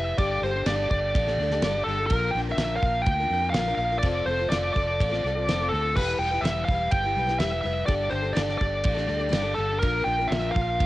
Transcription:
Already playing: F1 G3 E4 G4 B4 E5
0.18 G1 G3 D4 G4 A4 D5, kick, ride bell
0.42 G1 G3 D4 G4 A4 C5
0.52 D4 G4 A4
0.66 G1 G3 D4 G4 A4 D5, snare, ride bell
0.89 G1 G3 D4 G4 A4 D5, kick
1.15 A1, kick, ride bell
1.27 D4 G4 A4, snare
1.38 D2 G3 D4
1.42 G4 A4
1.50 G4 A4, snare
1.56 D4
1.61 G1 G3 D4 G4, snare, ride bell
1.66 A4
1.75 D4 G4 A4
1.84 G1 G3 A4
1.89 D4 G4 A4
2.00 D4 G4 A4
2.07 A#1 A#4, ride bell
2.11 A#2 F3 A#3 D4 F4 A#4, kick
2.31 A#1 G5
2.36 A#3 D4 F4 A#4
2.49 A#3 D4 F4 A#4 E5
2.57 A#1 A#2 F3 A#3 D4 F4 A#4, snare, ride bell
2.76 F5
2.82 A#1 A#3 F4 A#4, kick
3.02 G5
3.06 D2, kick, ride bell
3.20 A#3 D4 F4 A#4
3.30 F2 A#3 D4 F4 A#4
3.42 A#3 D4 F4 A#4
3.50 A#1 F5
3.54 A#2 F3 A#3 D4 F4, snare, ride bell
3.59 A#4
3.68 D4 F4 A#4
3.72 A#3 F5
3.77 A#1 A#3 D4 F4
3.82 A#4
3.92 A#3 D4 F4 A#4
3.99 D5
4.03 F1 F3 A3 C4 F4 A4, kick, ride bell
4.26 F1 A3 C4 F4 C5
4.31 A4
4.39 C4 F4 A4
4.49 F1 F3 A3 C4 F4 A4 D5, snare, ride bell
4.74 F1 A3 C4 F4 A4 D5, kick
5.01 A1, kick, ride bell
5.09 C4 F4 A4, snare
5.23 C2 A3 C4
5.27 F4 A4
5.36 C4 F4 A4
5.48 F1 F3 A3 C4 F4 A4, snare, ride bell
5.60 C4 F4 A4
5.69 D2 A3 C4 A4
5.74 F4 A4
5.82 C4 F4 A4
5.95 E1 E3 G3 E4 G4 B4, kick, crash
6.19 E1 G3 E4 G4 B4 G5
6.31 E4 G4 B4
6.41 E1 E3 G3 E4 G4 E5
6.45 B4, snare, ride bell
6.65 E1 G3 F5, kick
6.69 E4 G4 B4
6.91 G1 G5, kick, ride bell
7.03 E4 G4 B4
7.16 B1 G3 E4 G4 B4
7.27 E4 G4 B4, snare
7.39 E1 E3 G3 E4 G4 B4 E5, snare, ride bell
7.52 G4 B4
7.56 E4
7.61 F1 G3 E4 E5
7.65 G4 B4
7.86 G1 G3 D4 G4 A4 D5, kick, ride bell
8.09 G1 G3 D4 G4 A4 C5
8.22 D4 G4 A4
8.33 G1 G3 D4 G4 A4 D5, snare, ride bell
8.49 snare
8.58 G1 G3 D4 D5, kick
8.62 G4 A4
8.84 A1, kick, ride bell
8.94 G4 A4, snare
8.99 D4
9.07 D2 G3 D4 G4 A4
9.17 G4 A4
9.21 D4
9.29 G1 G3 D4 G4 A4, ride bell
9.33 snare
9.43 D4 G4 A4
9.54 G1 G3 D4 G4 A4
9.59 A4
9.69 D4 G4 A4
9.79 A#1 A#2 F3 A#3 D4 F4 A#4, kick, ride bell
9.83 A#4
10.04 A#1 A#3 D4 F4 A#4 G5
10.19 A#3 D4 F4 A#4
10.28 A#1 A#2 F3 E5
10.32 A#3 D4 F4 A#4, snare, ride bell
10.52 A#1 F5
10.56 A#3 D4 F4 A#4, kick
10.80 D2, kick, ride bell

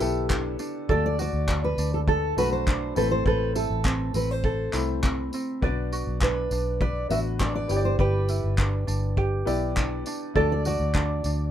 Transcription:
Already playing: G4 B4 D5
0.00 B1 B3 E4 G4 A4, tambourine
0.30 D4, kick, clap
0.59 D4, tambourine
0.88 D2 A3 D4 F#4 A4 D5, kick
1.06 D5
1.19 F#4 D5, tambourine
1.33 D2
1.48 D4, kick, clap
1.64 B4
1.78 D2 D4, tambourine
1.94 A4
2.08 A4, kick
2.37 B1 A3 D4 F#4 B4 B5, tambourine
2.52 C5
2.67 D4, kick, clap
2.95 A1 A3 C4 E4 A4 B4 C5, tambourine
3.11 C5
3.26 A1 A4 B4 C5, kick
3.55 E4 A4, tambourine
3.70 A1
3.85 C4, kick, clap
4.14 A1 C4 B4, tambourine
4.31 C5
4.44 A4, kick
4.72 C2 A3 C4 E4 B5, clap, tambourine
5.03 C4, kick, clap
5.33 C4, tambourine
5.62 B1 B3 D4 F#4 B4 D5, kick
5.92 F#4, tambourine
6.07 B1
6.21 D4 B4, kick, clap
6.51 B1 D4, tambourine
6.81 B4 D5, kick
7.09 A1 B3 D4 F#4 B4 E5, tambourine
7.40 D4 D5, kick, clap
7.55 D5
7.68 G1 B3 E4 G4 C#5, tambourine
7.77 D5
7.85 C5
7.99 G1 G4 B4, kick
8.29 E4, tambourine
8.44 G1
8.58 D4, kick, clap
8.87 G1 D4, tambourine
9.17 G4, kick
9.45 B1 B3 E4 G4 D5, tambourine
9.76 D4, kick, clap
10.06 D4, tambourine
10.34 D2 A3 D4 F#4 A4 D5, kick
10.52 D5
10.65 F#4 D5, tambourine
10.80 D2
10.95 D4, kick, clap
11.24 D2 D4, tambourine

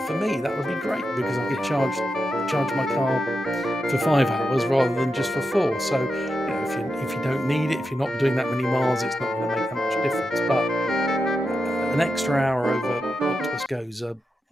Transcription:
0.08 A2 C4 F4 D5 F5
0.26 A2 C4 F4 C5
0.45 A2 C4 F4 A4
0.63 A2 C4 F4 G4 C6
0.82 A2 C4 F4
1.01 A2 C4 F4 A4
1.20 G2 G3 D4 A#4 A#5
1.40 G2 G3 D4
1.58 G2 G3 D4 D5
1.76 A2 F#3 D4 C5 A5
1.95 A2 F#3 D4 C5
2.14 A2 F#3 D4 D5
2.32 A#2 G3 D4 E5
2.51 A#2 G3 D4 D5
2.69 A#2 G3 D4 A#4
2.86 A#2 G3 D4 A4
3.06 A#2 G3 D4 G4
3.26 A#2 G3 D4
3.45 A#2 F3 D4 A#4 F5
3.64 A#2 F3 D4 D5
3.83 A#2 F3 D4 F5
4.00 A#2 G3 D#4 D#5 G5
4.20 A#2 G3 D#4
4.39 A#2 G3 D#4
4.57 A#2 F3 F4 D5 F5
4.76 A#2 F3 F4 A#4
4.96 A#2 F3 F4 C5
5.14 G2 G3 F4 A#4
5.33 G2 G3 F4
5.52 G2 G3 F4 D5
5.71 D#2 G3 D#4 C5 D#5
6.10 A#4
6.28 A4 G5
6.49 F4
6.69 G4
6.87 F2 A#3 D4 F4 F5
7.46 A3 C4 A5
7.66 A#5
7.86 C6
8.05 A#2 A#4
8.25 A#3 D4
8.43 A#3 D4 D5
8.62 A#2 C5 G5
8.82 G3 E4 A4
9.01 G3 E4 A#4
9.19 A2 F4 A5
9.39 F3 D#4
9.49 G4
9.56 F3 D#4 A4
9.75 A2 C5 F5
9.95 F3 D#4
10.13 F3 D#4 A4
10.30 A#2 F3 D4 A#4 D5
10.50 D5
10.69 C5
10.87 D#2 G3 C4 A#4 G5
11.07 A4
11.26 G4
11.46 F2 A#3 D4 F4 F5
12.04 F2 A3 C4
12.63 C3 A3 D#4 C5 A5
12.82 C3 G3 D4 D5
13.02 C3 A3 D#4 D#5
13.19 D3 F#3 D4 D5 F#5
13.39 D3 D#3 C4 A#4
13.60 C5

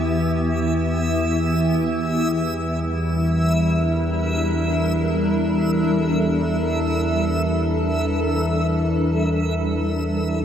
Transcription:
Already playing: E2 E3 B3 E4 G4 E5
1.72 G3
2.43 A#4
2.56 D4
4.51 A4

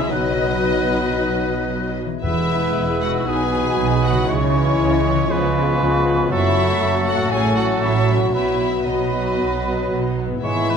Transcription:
Already playing: C#2 B2 C#3 G#3 B3 G#4 C#5 E5
0.02 F#4
0.07 B1 F#3 D#4 B4
0.11 B2 F#3 F#4 B4 D#5 F#6
2.06 E3
2.10 B3
2.15 G#4
2.19 E1 G#3 B3 E4 B4 E5 E6
2.23 E2 G#4 B4
2.49 G#3 E4
2.75 E1 E2
3.01 G#3 E4 F#4 F#5
3.09 B2
3.13 D#4
3.18 F#4
3.26 B1 B2 F#3 B3 D#4 F#4 G#4 B4 G#5 D#6
3.53 F#3 D#4
3.78 B1 B2
4.04 F#3 D#4 F#4 F#5
4.11 C#3
4.15 C#4
4.20 E4
4.24 G#4
4.28 C#2 C#3 G#3 C#4 E4 C#5 C#6
4.54 E3 C#4
4.80 C#2 C#3
5.05 E3 C#4
5.13 C#3
5.17 C#4
5.22 F4
5.26 G#3 B3 B4
5.30 C#2 C#3 F3 B3 F4 B4 C#6
5.55 F3 B3
5.81 C#2 C#3
6.05 F3 B3
6.13 F#2
6.18 C#4
6.22 F#4
6.27 F#3 A3 F#4 A4 C#6
6.31 F#1 F#2 E4 F#4 A4 E5
6.56 F#3 A3
6.82 F#1 F#2
7.06 F#3 A3 F#4 F#5
7.14 A2
7.19 C#4
7.24 F#4
7.28 F#3 G#4 A4 G#5
7.32 A1 A2 F#3 C#4 F#4 A4 C#6
7.56 F#3 C#4 F#4 F#5
7.81 A1 A2 E4 E5
8.08 F#3 C#4
8.16 B2
8.20 B3
8.25 F#4
8.33 B1 B2 F#3 B3 E4 F#4 B4 E5 B5
8.60 F#3 B3
8.85 B1 B2 F#3 D#4 F#4 B4 D#5 B5
9.13 F#3 B3
9.39 B1 B2
9.65 F#3 B3
9.91 B1 B2
10.17 F#3 B3
10.26 G#2
10.30 B3
10.35 E4
10.39 G#3 E4 G#4 E5
10.43 G#1 G#2 E3 B3 E4 C#5 G#5
10.70 B4

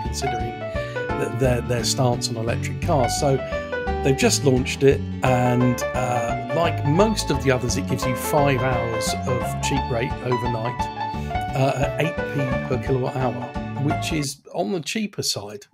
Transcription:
0.05 D2 D3 A3 D4 F#4 A4
0.22 A4 F5
0.27 D4 F#5
0.39 A2 D3 A3 D4 F#4 A4
0.60 D4 F#4 A4 E5
0.74 B2 A3 D4 F#4 A4 D5
0.95 D4 F#4 A4 B4
1.09 A2 D3 A3 D4 F4 F#4 A4
1.30 D4 F#4 A4
1.44 D2 D3 A3 D4 F#4 A4
1.64 D4 F#4 A4
1.78 A2 D3 A3 D4 F#4 A4
1.99 D4 F#4 A4
2.12 B2 A3 D4 F#4 A4
2.34 D4 F#4 A4
2.47 F#1 D3 A3 D4 F#4 A4
2.69 D4 F#4 A4
2.82 G1 G3 D4 G4 B4
2.99 B4 F5
3.04 D4 F#5
3.17 D2 G3 D4 G4 B4
3.38 D4 G4 B4 E5
3.52 E2 G3 D4 G4 B4 D5
3.72 D4 G4 B4
3.86 D2 G3 D4 G4 B4
4.07 D4 G4 B4
4.21 A1 A2 E3 G3 C#4 G4 A4
4.42 G3 C#4 G4 A4
4.56 E2 A2 E3 G3 C#4 G4 A4
4.77 G3 C#4 G4 A4
4.90 F#2 G3 C#4 G4 A4
5.11 G3 C#4 G4 A4
5.25 E2 A2 E3 G3 C#4 G4 A4 C5
5.45 G3 C#4 G4 A4
5.59 D2 D3 A3 D4 F#4 A4 C5 D5 F#5 A5
5.80 D4 F#4 A4 D5 F#5 A5
5.94 A2 D3 A3 D4 F#4 A4 C5 D5 F#5 A5
6.15 D4 F#4 A4 D5 F#5 A5
6.29 B2 A3 D4 F#4 A4 D5 F5 F#5 A5
6.50 D4 F#4 A4 D5 F#5 A5
6.64 G#1 D3 A3 D4 F#4 A4 D5 F5 F#5 A5
6.84 D4 F#4 A4 D5 F#5 A5
6.95 A1 C#5 E5 G#5
6.99 A2 E3 G3 C#4 G4 A4 A5
7.18 G3 C#4 G4 A4 C#5 E5 A5
7.33 E2 A2 E3 G3 C#4 G4 A4 C#5 E5 A5
7.54 G3 C#4 G4 A4 C#5 E5 A5
7.68 F#2 G3 C#4 G4 A4 C#5 E5 A5
7.89 G3 C#4 G4 A4 C#5 E5 A5
8.02 E2 A2 E3 G3 C#4 G4 A4 C5 C#5 E5 A5
8.23 G3 C#4 G4 A4 C#5 E5 A5
8.36 A1 A2 E3 G3 C#4 G4 A4 C5 C#5 E5 A5
8.57 G3 C#4 G4 A4 C5 C#5 E5 A5
8.71 E2 A2 E3 G3 C#4 G4 A4 C5 C#5 E5 A5
8.91 G3 C#4 G4 A4 C5 C#5 E5 A5
9.06 F#2 G3 C#4 G4 A4 C#5 E5 F5 G5
9.26 G3 C#4 G4 A4 C5 C#5 E5 A5
9.40 C#2 A2 E3 G3 C#4 G4 A4 C#5 E5 F5 A5
9.60 G3 C#4 G4 A4 C#5 E5 A5
9.72 D2 D3 A3 D5 F#5 G#5 A5
9.76 D4 F#4 A4 A5
9.96 D4 F#4 A4 D5 F#5 A5
10.09 A2 D3 A3 D4 F#4 A4 D5 F#5 A5
10.30 D4 F#4 A4 D5 F#5 A5 B5
10.44 B2 A3 D4 F#4 A4 D5 F#5 A5
10.64 D4 F#4 A4 D5 F#5 A5 B5
10.79 A2 D3 A3 D4 F#4 A4 D5 F#5 A5
10.96 A4 D5 F#5 G#5 A5
11.00 D4 F#4 A5
11.13 D2 D3 A3 D4 F#4 A4 D5 F#5 A5
11.30 A4 D5 F5
11.34 A2 D4 F#4 F#5 A5
11.48 B2 D3 A3 D4 F#4 A4 D5 F#5 A5
11.68 D4 F#4 A4 D5 F#5 A5
11.82 B2 A3 D4 F#4 A4 D5 E5 F#5 A5
12.03 D4 F#4 A4 D5 F#5 A5
12.17 A2 D3 A3 D4 F#4 A4 B4 D5 F#5 A5
12.38 D4 F#4 A4 D5 F#5 A5
12.48 D2 D3 C#5 D5
12.52 A3 D4 F#4 A4 D5 F#5 A5
12.72 A2 D4 F#4 A4 D5 F#5 A5
12.86 B2 D3 A3 D4 F#4 A4 D5 F#5 A5
13.06 D4 F#4 A4 D5 F#5 A5
13.20 B2 A3 D4 F#4 A4 D5 F#5 A5
13.40 D4 F#4 A4 D5 F#5 A5
13.54 A2 D3 A3 D4 F#4 A4 D5 F#5 A5
13.75 D4 F#4 A4 D5 F#5 A5
13.89 A1 A2 E3 G3 C#4 G4 A4 C#5 E5 F5 A5
14.10 E2 G3 C#4 G4 A4 C#5 E5 A5

